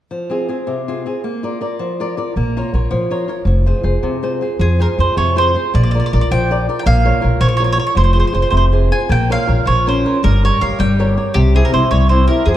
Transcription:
0.11 F3
0.30 C4 F4 G#4
0.48 C4 F4 G#4
0.67 C3
0.88 C4 F4 G#4
1.06 C4 F4 G#4
1.24 A#3
1.43 F4 A#4 D5
1.61 F4 A#4 D5
1.79 F3
2.00 F4 A#4 D5
2.17 F4 A#4 D5
2.36 A#1 A#3
2.57 F4 A#4 C#5
2.74 A#1 F4 A#4 C#5
2.91 A#2 F3
3.11 F4 A#4 C#5
3.28 F4 A#4 C#5
3.45 F1 F3
3.66 F4 G#4 C5
3.83 F1 F4 G#4 C5
4.03 F2 C3
4.23 F4 G#4 C5
4.41 F4 G#4 C5
4.59 F2 F3 G#4
4.79 F4 G#4 A#4 C5
4.98 F2 F4 G#4 C5
5.17 F2 C3 C#5
5.36 F4 G#4 C5
5.55 F4 G#4 C5
5.74 A#1 A#3 D5
5.83 D5
5.91 F4 A#4 D5
6.00 D5
6.06 D5
6.13 A#1 F4 A#4 D5
6.21 D5
6.31 A#1 F3 G5
6.51 F4 A#4 D5
6.69 F4 A#4 D5
6.79 G5
6.86 A#1 A#3 F5
7.05 F4 A#4 C#5
7.21 A#1 F4 A#4 C#5
7.41 A#1 F3 C#5
7.49 C#5
7.57 F4 A#4 C#5
7.61 C#5
7.72 C#5
7.77 F4 A#4 C#5
7.87 C#5
7.95 F1 F3 C5
8.04 C5
8.13 F4 G#4 C5
8.20 C5
8.27 C5
8.32 F1 F4 G#4 C5
8.42 C5
8.50 F1 C3 C5
8.57 C5
8.72 F4 G#4 C5
8.91 F4 G#4 C5 G#5
9.09 A#1 A#3 G5
9.30 F4 A#4 C#5 F5
9.47 A#1 F4 A#4 C#5
9.65 A#1 F3 C#5
9.86 C#4 F4 A#4 C5
10.05 F4 A#4 C#5
10.23 G1 G3 A#4
10.43 G4 A#4 C#5
10.61 G1 G4 A#4 C#5 F5
10.79 G1 G3 G5
10.99 G4 A#4 C#5
11.17 G4 A#4 C#5
11.34 C2 C3 G4
11.54 C4 E4 G4 G#4
11.65 A#4
11.72 C2 C4 E4 G4 C5
11.91 C2 G3 C#5
12.09 C4 E4 G4 C5
12.27 C4 E4 G4 A#4
12.45 F2 F3 G#4

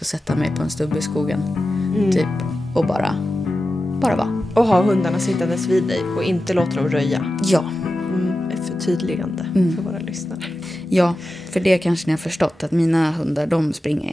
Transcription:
0.29 E2 B2 E3
0.62 B2
0.91 G2 D3 G3
1.55 F#2 C#3 F#3
2.18 E2 B2 E3
2.51 E2 B2
2.82 G2 D3 G3
3.45 F#2 C#3 F#3
4.08 A2 E3 A3
4.40 A2 E3
4.71 C3 G3 C4
5.33 B2 F#3 B3
5.95 A2 E3 A3
6.28 A2 E3
6.58 C3 G3 C4
7.20 E3 B3 E4
7.83 E3 G3 B3 E4

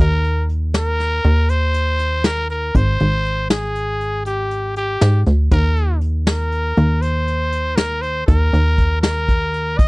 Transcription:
0.00 D#2 A#4
0.24 closed hi-hat
0.49 closed hi-hat
0.74 A#4, snare, closed hi-hat
0.99 snare, closed hi-hat
1.24 D#2, closed hi-hat
1.49 C5, closed hi-hat
1.74 closed hi-hat
1.99 closed hi-hat
2.24 A#4, snare, closed hi-hat
2.50 A#4, closed hi-hat
2.75 G#1 C5, kick, closed hi-hat
3.00 G#1, closed hi-hat
3.25 closed hi-hat
3.50 G#4, snare, closed hi-hat
3.75 closed hi-hat
4.01 closed hi-hat
4.26 G4, closed hi-hat
4.51 closed hi-hat
4.76 G4, closed hi-hat
5.01 G#2, snare, closed hi-hat
5.26 D2, snare, closed hi-hat
5.51 D#2 A#4, kick, closed hi-hat
5.76 closed hi-hat
6.01 closed hi-hat
6.27 A#4, snare, closed hi-hat
6.52 closed hi-hat
6.77 D#2, closed hi-hat
7.02 C5, closed hi-hat
7.27 closed hi-hat
7.52 closed hi-hat
7.76 A#4, snare, closed hi-hat
8.02 C5, closed hi-hat
8.27 D#2 A#4, kick, closed hi-hat
8.53 D#2, closed hi-hat
8.78 kick, closed hi-hat
9.01 A#4, snare, closed hi-hat
9.28 kick, closed hi-hat
9.54 closed hi-hat
9.78 D#5, kick, closed hi-hat

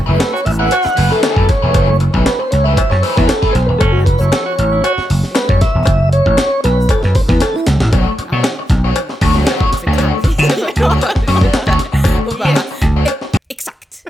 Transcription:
0.06 F#1 A3 E4 G#4 B4
0.18 A4 B4, muted overdriven electric guitar stroke, snare, closed hi-hat, cowbell
0.33 F#4 C#5, muted overdriven electric guitar stroke
0.45 A1 E5, closed hi-hat
0.59 A3 E4 G#4 B4 F#5
0.71 F#4, muted overdriven electric guitar stroke, closed hi-hat, cowbell
0.85 muted overdriven electric guitar stroke, muted slap bass stroke, snare
0.96 F#1 A3 E4 G#4 B4, open hi-hat
1.11 A3 E4 G#4 A4 B4, snare
1.22 A3 E4 G#4 B4, snare, closed hi-hat, cowbell
1.37 F#2, kick
1.48 C#5, muted overdriven electric guitar stroke, kick, snare, closed hi-hat
1.62 E1 A3 E4 G#4 B4
1.74 F#1 A3 E4 G#4 B4, kick, closed hi-hat, cowbell
1.88 muted overdriven electric guitar stroke
2.00 muted overdriven electric guitar stroke, closed hi-hat
2.14 B1 A3 E4 G#4 B4, kick
2.26 B4, muted overdriven electric guitar stroke, snare, closed hi-hat, cowbell
2.39 C5, muted overdriven electric guitar stroke
2.51 C#2 C#5, snare, closed hi-hat
2.64 A3 E4 G#4 B4 E5
2.77 muted slap bass stroke, muted overdriven electric guitar stroke, kick, closed hi-hat, cowbell
2.90 F#2 C#5, muted overdriven electric guitar stroke, snare
3.02 A3 E4 G#4 B4 C5, open hi-hat
3.17 E2 A3 E4 G#4 B4 C#5, kick, snare
3.28 A4, muted overdriven electric guitar stroke, snare, closed hi-hat, cowbell
3.42 A3 E4 G#4 B4, kick, snare
3.53 B1 C5, muted overdriven electric guitar stroke, snare, closed hi-hat
3.66 E1 B4, muted overdriven electric guitar stroke
3.78 F#1 C#4 A4, kick, closed hi-hat, cowbell
3.93 F#4
4.05 B4, kick, closed hi-hat
4.19 F#1 E4 C#5
4.32 A4, snare, closed hi-hat, cowbell
4.45 F#4
4.59 A1, closed hi-hat
4.71 E4
4.84 F#4, closed hi-hat, cowbell
4.98 muted slap bass stroke, snare
5.10 F#1, open hi-hat
5.24 snare
5.35 B4, snare, closed hi-hat, cowbell
5.49 F#2 C#5, kick
5.61 E5, kick, snare, closed hi-hat
5.75 E1
5.85 F#1, kick, closed hi-hat, cowbell
6.12 C#5, closed hi-hat
6.26 A1, kick
6.37 snare, closed hi-hat, cowbell
6.64 B1 B4, snare, closed hi-hat
6.89 A4, muted slap bass stroke, kick, closed hi-hat, cowbell
7.03 F#2 B4, snare
7.15 C5, kick, open hi-hat
7.29 E2 B4, kick, snare
7.40 A4, snare, closed hi-hat, cowbell
7.56 E4
7.66 C#2, snare, closed hi-hat
7.80 A1, snare
7.93 B1 A3 D4 F#4 C#5, kick, closed hi-hat, cowbell
8.06 muted overdriven electric guitar stroke
8.19 muted slap bass stroke, muted overdriven electric guitar stroke, closed hi-hat
8.32 B2 A3 D4 F#4 C#5
8.44 muted overdriven electric guitar stroke, snare, closed hi-hat, cowbell
8.59 muted overdriven electric guitar stroke
8.70 B1, kick, snare, closed hi-hat
8.84 A3 D4 F#4 C#5
8.96 muted overdriven electric guitar stroke, closed hi-hat, cowbell
9.09 muted overdriven electric guitar stroke, snare
9.21 D2 A3 D4 F#4 C#5, kick, open hi-hat
9.35 A3 D4 F#4 C#5, snare
9.47 A3 D4 F#4 C#5, snare, closed hi-hat, cowbell
9.60 kick
9.73 muted slap bass stroke, muted overdriven electric guitar stroke, snare, closed hi-hat
9.87 D2 A3 D4 F#4 C#5
9.98 D2 A3 D4 F#4 C#5, closed hi-hat, cowbell
10.13 muted overdriven electric guitar stroke
10.24 muted slap bass stroke, muted overdriven electric guitar stroke, kick, closed hi-hat
10.38 D3 A3 D4 F#4 C#5
10.49 muted overdriven electric guitar stroke, snare, closed hi-hat, cowbell
10.65 muted overdriven electric guitar stroke
10.76 D2, closed hi-hat
10.90 A3 D4 F#4 C#5
11.01 muted overdriven electric guitar stroke, closed hi-hat, cowbell
11.15 muted overdriven electric guitar stroke, kick, snare
11.27 F#2 A3 D4 F#4 C#5, open hi-hat
11.41 A3 D4 F#4 D5, kick, snare
11.53 muted overdriven electric guitar stroke, muted slap bass stroke, snare, closed hi-hat, cowbell
11.67 D2 A3 D4 F#4 C#5, kick, snare
11.79 muted overdriven electric guitar stroke, snare, closed hi-hat
11.92 C#2, muted overdriven electric guitar stroke
12.04 D2 A3 D4 F#4 C#5, kick, closed hi-hat, cowbell
12.18 muted overdriven electric guitar stroke
12.31 muted slap bass stroke, muted overdriven electric guitar stroke, closed hi-hat
12.45 D3 A3 D4 F#4 C#5
12.55 muted overdriven electric guitar stroke, snare, closed hi-hat, cowbell
12.71 muted overdriven electric guitar stroke
12.82 D2, kick, snare, closed hi-hat
12.96 A3 D4 F#4 C#5
13.08 muted overdriven electric guitar stroke, closed hi-hat, cowbell
13.21 muted overdriven electric guitar stroke, snare
13.33 F#2, kick, open hi-hat

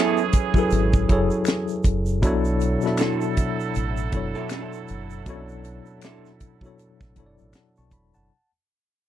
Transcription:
Already playing: E3 F#3 B3 C#4 E4 G#4 A4 B4
0.17 shaker
0.33 kick, closed hi-hat, shaker
0.54 F#3 E4 G#4, kick, shaker
0.58 A4 B4
0.71 G#1, closed hi-hat, shaker
0.93 kick, shaker
1.08 F#1 F#3 E4 G#4 A4, kick, closed hi-hat
1.13 C#5
1.30 shaker
1.45 finger snap, snare, closed hi-hat, shaker
1.68 shaker
1.83 F#1, kick, closed hi-hat, shaker
2.06 shaker
2.22 B1 B2 F#3 D4 E4 A4, kick, closed hi-hat, shaker
2.27 C#5
2.45 shaker
2.60 closed hi-hat, shaker
2.81 B2 F#3 D4, shaker
2.85 E4 A4 E5, snare
2.97 D4 E4 A4, finger snap, snare, closed hi-hat, shaker
3.21 shaker
3.37 kick, closed hi-hat, shaker
3.60 shaker
3.75 A1, closed hi-hat, shaker
3.97 shaker
4.12 F#1 B2 F#3 D4 E4 A4, kick, closed hi-hat
4.17 C#5
4.35 D4 E4 A4, shaker
4.49 D4 E4 A4, finger snap, snare, closed hi-hat, shaker
4.73 shaker
4.88 F#1, closed hi-hat, shaker
5.10 shaker
5.26 B1 B2 F#3 C#4 E4 A4, kick, closed hi-hat, shaker
5.30 C#5
5.34 D4
5.49 shaker
5.64 closed hi-hat, shaker
5.86 shaker
6.01 D4 E4, finger snap, snare, closed hi-hat, shaker
6.05 A4
6.25 snare, shaker
6.40 kick, closed hi-hat, shaker
6.61 B2 F#3 D4 E4, kick, shaker
6.65 A4 C#5
6.79 closed hi-hat, shaker
7.01 A1, kick, snare, shaker
7.16 F#1 B2 F#3 D4 E4 A4, kick, closed hi-hat
7.20 C#5
7.26 D5
7.38 A1, shaker
7.53 F#5 A5, finger snap, snare, closed hi-hat, shaker
7.76 B1 A5 C#6, shaker
7.91 B5, kick, closed hi-hat, shaker
8.14 F#1 F#5 A5, shaker

